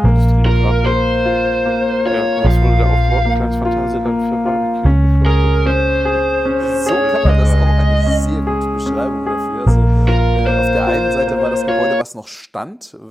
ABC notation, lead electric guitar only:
X:1
M:6/8
L:1/8
Q:3/8=50
K:Bbm
V:1 name="Lead electric guitar"
z B c3 d | f2 z4 | z B c3 d | e2 z4 |
z B c3 d |]